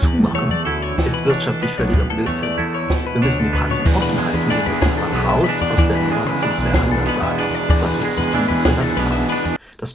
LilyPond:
<<
  \new Staff \with { instrumentName = "Clean electric guitar" } { \time 6/8 \key e \mixolydian \tempo 4. = 63 b'16 a'16 cis''16 d''16 a'16 cis''16 a'16 b'16 cis''16 a'16 b'16 cis''16 | b'16 a'16 cis''16 d''16 a'16 cis''16 a'16 b'16 cis''16 a'16 b'16 cis''16 | d''16 b'16 gis'16 b'16 d''16 b'16 gis'16 a'16 b'16 e''16 b'16 d''16 | d''16 b'16 gis'16 b'16 d''16 b'16 gis'16 a'16 b'16 e''16 b'16 d''16 |
d''16 b'16 gis'16 b'16 d''16 b'16 gis'16 a'16 b'16 e''16 b'16 d''16 | }
  \new Staff \with { instrumentName = "Overdriven electric guitar" } { \time 6/8 \key e \mixolydian r2. | r2. | <e b d' gis'>8 <e b d' gis'>8 <e b d' gis'>8 <e b d' gis'>8 <e b d' gis'>8 <e b d' gis'>8 | <e b d' gis'>8 <e b d' gis'>8 <e b d' gis'>8 <e b d' gis'>8 <e b d' gis'>8 <e b d' gis'>8 |
<e b d' gis'>8 <e b d' gis'>8 <e b d' gis'>8 <e b d' gis'>8 <e b d' gis'>8 <e b d' gis'>8 | }
  \new Staff \with { instrumentName = "Clean electric guitar" } { \time 6/8 \key e \mixolydian << { r8 a8 e'4 d'8 b8 | r8 a8 e'4 d'8 b8 | r8 gis8 d'4 b8 d'8~ | d'8 gis8 d'4 b8 d'8~ |
d'8 gis8 d'4 b8 d'8 | } \\ { e,4. b,4. | e,4. b,4. | e,4 e4 b,4 | e,4 e4 b,4 |
e,4 e4 b,4 | } >> }
  \new Staff \with { instrumentName = "Picked electric bass" } { \clef bass \time 6/8 \key e \mixolydian e,8 e,16 e,16 d,8 e4~ e16 b,,16~ | b,,16 r16 e,8 e,8 r8 d,4 | e,8 r16 e,16 r16 e,8. b,,8 r16 e,16 | e8. cis16 r16 b,,4 e,8 r16 |
e,8 r16 e,16 r16 e,8. b,,8 r16 e,16 | }
  \new DrumStaff \with { instrumentName = "Drums" } \drummode { \time 6/8 <hh bd>8 hh8 hh8 <hh bd sn>8 hh8 hh8 | <hh bd>8 hh8 hh8 <hh bd sn>8 hh8 bd16 tomfh16 | <cymc bd>8 cymr8 cymr8 <bd cymr sn>8 cymr8 cymr8 | <bd cymr>8 cymr8 cymr8 <bd cymr sn>8 cymr8 cymr8 |
<cymc bd>8 cymr8 cymr8 <bd cymr sn>8 cymr8 cymr8 | }
>>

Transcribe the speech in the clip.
zumachen, ist wirtschaftlich völliger Blödsinn. Wir müssen die Praxen offen halten, wir müssen aber raus aus der Nummer, dass uns wer anders sagt, was wir zu tun und zu lassen haben. Das